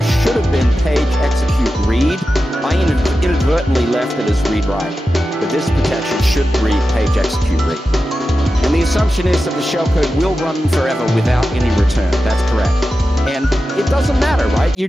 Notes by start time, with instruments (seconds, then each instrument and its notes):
Already playing: 808-style bass A2
0.01 snare
0.08 tine electric piano E3 D4 G4 F#5, kick, closed hi-hat, ride, cabasa
0.25 tine electric piano E3 D4 G4 F#5, snare, closed hi-hat, ride
0.35 kick, snare
0.44 808-style bass E2, closed hi-hat, ride, cabasa
0.53 snare, ride
0.60 808-style bass B1, tine electric piano B3 A4 C#5 D5, kick, closed hi-hat, ride
0.70 snare
0.79 closed hi-hat, ride, cabasa
0.95 tine electric piano B3 A4 C#5 D5, snare, closed hi-hat, ride
1.05 snare
1.11 tine electric piano B3 A4 C#5, synth bell A5, closed hi-hat, ride, cabasa
1.16 tine electric piano D5
1.23 snare, closed hi-hat
1.31 snare, closed hi-hat, ride
1.40 snare
1.48 synth bell D6, kick, closed hi-hat, ride, cabasa
1.58 snare
1.66 snare, closed hi-hat, ride
1.75 synth bell B5, kick, snare
1.83 808-style bass C#2, closed hi-hat, ride, cabasa
1.93 ride
2.00 tine electric piano C#3 B3 E4 E5, closed hi-hat, ride
2.10 synth bell F#6, snare
2.18 closed hi-hat, ride, cabasa
2.27 808-style bass G#1, synth bell F#6
2.35 tine electric piano C#3 B3 E4 D#5, snare, closed hi-hat, ride
2.44 snare
2.52 tine electric piano C#3 B3 E4 C#5, synth bell F#6, closed hi-hat, ride, cabasa
2.62 snare, closed hi-hat
2.70 808-style bass C#2, snare, closed hi-hat, ride
2.79 snare
2.87 808-style bass C#2, tine electric piano C#3 B3 E4 F#5, kick, closed hi-hat, ride, cabasa
2.96 tine electric piano C#3 B3 E4 D#5, snare
3.05 snare, closed hi-hat, ride
3.14 kick, snare
3.22 tine electric piano C#3 B3 E4 F#5, closed hi-hat, ride, cabasa
3.32 snare
3.39 tine electric piano D3 C4 F4 E5, kick, closed hi-hat, ride
3.49 snare
3.58 closed hi-hat, ride, cabasa
3.67 808-style bass D2
3.74 tine electric piano D3 C4 F4 E5, snare, closed hi-hat, ride
3.84 snare
3.90 tine electric piano D3 C4 F4, closed hi-hat, ride, cabasa
3.95 tine electric piano E5
4.02 snare, closed hi-hat
4.10 snare, closed hi-hat, ride
4.19 snare
4.27 kick, closed hi-hat, ride, cabasa
4.37 snare
4.45 snare, closed hi-hat, ride
4.54 kick, snare
4.63 closed hi-hat, ride, cabasa
4.72 ride
4.79 tine electric piano E3 D4 G4 G5, closed hi-hat, ride
4.89 snare
4.97 snare, closed hi-hat, ride, cabasa
5.07 808-style bass E2
5.14 tine electric piano E3 D4 G4 F#5, snare, closed hi-hat, ride
5.23 snare
5.31 tine electric piano E3 D4 G4 E5, closed hi-hat, ride, cabasa
5.41 snare, closed hi-hat
5.50 snare, closed hi-hat, ride, reverse cymbal
5.58 snare, closed hi-hat
5.66 808-style bass F#2, tine electric piano E3 D4 G4 A5, kick, closed hi-hat, ride, cabasa
5.75 tine electric piano E3 D4 G4 F#5, snare
5.84 snare, closed hi-hat, ride
5.94 snare, cabasa
6.01 tine electric piano E3 D4 G4 A5, closed hi-hat, ride, cabasa
6.11 snare, closed hi-hat
6.18 808-style bass B1, tine electric piano B3 A4 C#5 D5, kick, closed hi-hat, crash, ride
6.29 snare
6.37 closed hi-hat, ride, cabasa
6.53 tine electric piano B3 A4 C#5 D5, snare, closed hi-hat, ride
6.63 snare
6.69 tine electric piano B3 A4 C#5, synth bell A5, closed hi-hat, ride, cabasa
6.74 tine electric piano D5
6.81 snare, closed hi-hat
6.89 snare, closed hi-hat, ride
6.98 snare
7.06 synth bell D6, kick, closed hi-hat, ride, cabasa
7.16 snare
7.24 snare, closed hi-hat, ride
7.33 synth bell B5, kick, snare
7.41 808-style bass C#2, closed hi-hat, ride, cabasa
7.50 ride
7.58 tine electric piano C#3 B3 E4 E5, synth bell E6, closed hi-hat, ride
7.68 synth bell E6, snare
7.76 closed hi-hat, ride, cabasa
7.85 808-style bass G#1
7.93 tine electric piano C#3 B3 E4 D#5, snare, closed hi-hat, ride
8.02 snare
8.10 tine electric piano C#3 B3 E4 C#5, synth bell C#6, closed hi-hat, ride, cabasa
8.20 snare, closed hi-hat
8.29 808-style bass C#2, snare, closed hi-hat, ride
8.37 snare
8.45 808-style bass C#2, tine electric piano C#3 B3 E4 F#5, kick, closed hi-hat, ride, cabasa
8.54 tine electric piano C#3 B3 E4 D#5, synth bell B5, snare
8.64 snare, closed hi-hat, ride
8.73 kick, snare
8.80 tine electric piano C#3 B3 E4 F#5, closed hi-hat, ride, cabasa
8.91 snare
8.98 tine electric piano D3 C4 F4 E5, kick, closed hi-hat, ride
9.07 snare
9.16 closed hi-hat, ride, cabasa
9.25 808-style bass D2
9.32 tine electric piano D3 C4 F4 E5, snare, closed hi-hat, ride
9.43 snare
9.49 tine electric piano D3 C4 F4, closed hi-hat, ride, cabasa
9.53 tine electric piano E5
9.60 snare, closed hi-hat
9.68 snare, closed hi-hat, ride
9.77 snare
9.86 kick, closed hi-hat, ride, cabasa
9.94 snare
10.03 snare, closed hi-hat, ride
10.12 kick, snare
10.20 closed hi-hat, ride, cabasa
10.30 ride
10.37 tine electric piano E3 D4 G4 G5, closed hi-hat, ride
10.47 snare
10.55 closed hi-hat, ride, cabasa
10.65 808-style bass E2
10.72 tine electric piano E3 D4 G4 F#5, snare, closed hi-hat, ride
10.83 snare
10.89 tine electric piano E3 D4 G4 E5, closed hi-hat, ride, cabasa
10.99 closed hi-hat
11.08 808-style bass A2, snare, closed hi-hat, ride
11.17 snare
11.24 tine electric piano E3 D4 G4 A5, kick, closed hi-hat, ride, cabasa
11.33 tine electric piano E3 D4 G4 F#5
11.43 snare, closed hi-hat, ride
11.52 kick, snare
11.59 808-style bass E2, tine electric piano E3 D4 G4 A5, closed hi-hat, ride, cabasa
11.70 snare, ride
11.77 808-style bass B1, tine electric piano B3 A4 C#5 D5, kick, closed hi-hat, ride
11.87 snare
11.95 closed hi-hat, ride, cabasa
12.12 tine electric piano B3 A4 C#5 D5, snare, closed hi-hat, ride
12.22 snare
12.28 tine electric piano B3 A4 C#5, synth bell A5, closed hi-hat, ride, cabasa
12.33 tine electric piano D5
12.39 snare, closed hi-hat
12.47 snare, closed hi-hat, ride
12.57 snare
12.65 synth bell D6, kick, closed hi-hat, ride, cabasa
12.74 snare
12.82 snare, closed hi-hat, ride
12.91 synth bell B5, kick, snare
12.99 808-style bass C#2, closed hi-hat, ride, cabasa
13.10 ride
13.16 tine electric piano C#3 B3 E4 E5, closed hi-hat, ride
13.26 synth bell F#6, snare
13.34 closed hi-hat, ride, cabasa
13.44 808-style bass G#1, synth bell F#6
13.51 tine electric piano C#3 B3 E4 D#5, snare, closed hi-hat, ride
13.61 snare
13.68 tine electric piano C#3 B3 E4 C#5, synth bell F#6, closed hi-hat, ride, cabasa
13.79 snare, closed hi-hat
13.87 808-style bass C#2, snare, closed hi-hat, ride
13.97 snare
14.03 808-style bass C#2, tine electric piano C#3 B3 E4 F#5, kick, closed hi-hat, ride, cabasa
14.12 tine electric piano C#3 B3 E4 D#5, snare
14.22 snare, closed hi-hat, ride
14.31 kick, snare
14.38 tine electric piano C#3 B3 E4 F#5, closed hi-hat, ride, cabasa
14.48 snare
14.55 tine electric piano D3 C4 F4 E5, kick, closed hi-hat, ride
14.66 snare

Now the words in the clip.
should have been page execute read. I inadvertently left it as read write, but this protection should read page execute read. And the assumption is that the shellcode will run forever without any return. That's correct. And it doesn't matter, right? You're